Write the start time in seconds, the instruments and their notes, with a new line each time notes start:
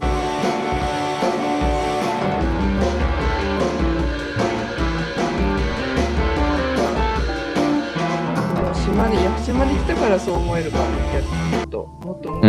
Already playing: overdriven electric guitar D3 A3 D4 F#4
0.03 kick, open hi-hat
0.21 overdriven electric guitar A3 D4 F#4, open hi-hat
0.41 overdriven electric guitar D3 A3 D4 F#4, snare, open hi-hat, tambourine
0.60 overdriven electric guitar A3 D4 F#4, open hi-hat
0.72 kick
0.80 overdriven electric guitar D3 A3 D4 F#4, kick, open hi-hat
1.02 open hi-hat
1.21 snare, open hi-hat, tambourine
1.40 overdriven electric guitar A3 D4 F#4, open hi-hat
1.61 kick, open hi-hat
1.79 overdriven electric guitar A3 D4 F#4, open hi-hat
1.99 overdriven electric guitar D3 A3 D4 F#4, snare, tambourine
2.18 overdriven electric guitar A3 D4 F#4, mid tom
2.31 floor tom
2.38 overdriven electric guitar E2 E3, kick, crash
2.59 overdriven electric guitar G2 G3, kick, crash
2.79 muted overdriven electric guitar stroke, snare, crash
2.99 overdriven electric guitar E2 E3, kick, crash
3.18 overdriven electric guitar A2 A3, kick, crash
3.38 overdriven electric guitar G2 G3, crash
3.58 overdriven electric guitar E2, snare, crash
3.79 overdriven electric guitar E3 E4, kick, crash
3.99 kick, crash
4.19 crash
4.38 overdriven electric guitar A2 A3, snare, crash
4.58 muted overdriven electric guitar stroke, crash
4.77 overdriven electric guitar E3 E4, kick, crash
4.98 overdriven electric guitar E2, crash
5.17 overdriven electric guitar E2 E3, snare, crash
5.37 overdriven electric guitar G2 G3, kick, crash
5.57 overdriven electric guitar A2 A3, kick, crash
5.76 overdriven electric guitar C3 C4, crash
5.96 muted overdriven electric guitar stroke, snare, tambourine, crash
6.17 overdriven electric guitar A2 A3, kick, crash
6.36 overdriven electric guitar D3 D4, kick, crash
6.56 overdriven electric guitar C3 C4, crash
6.76 overdriven electric guitar A2, snare, tambourine, crash
6.96 overdriven electric guitar A3 A4, kick, crash
7.16 kick, crash
7.36 crash
7.55 overdriven electric guitar D3 D4, snare, tambourine, crash
7.76 muted overdriven electric guitar stroke, crash
7.96 overdriven electric guitar E3 E4, snare
8.08 snare
8.26 high tom
8.35 mid tom, tambourine
8.56 floor tom
8.66 floor tom
8.76 overdriven electric guitar E2 E3, kick, open hi-hat
8.95 overdriven electric guitar G2 G3, kick, open hi-hat
9.15 overdriven electric guitar A2 A3, snare, open hi-hat
9.36 muted overdriven electric guitar stroke, open hi-hat
9.54 overdriven electric guitar G2 G3, kick, open hi-hat
9.75 overdriven electric guitar E2 E3, kick, open hi-hat
9.95 snare, open hi-hat
10.16 open hi-hat
10.34 kick, open hi-hat
10.54 overdriven electric guitar E2, open hi-hat
10.73 overdriven electric guitar E2 E3, snare, open hi-hat
10.92 overdriven electric guitar D3 D4, kick, open hi-hat
11.12 overdriven electric guitar E2, kick, open hi-hat
11.32 overdriven electric guitar E2 E3, open hi-hat
11.52 overdriven electric guitar A2 A3, snare, open hi-hat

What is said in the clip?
そうやね。うん。なんか、この島で、屋久島で来たからそう思えるかも、逆もっと、もっともっと。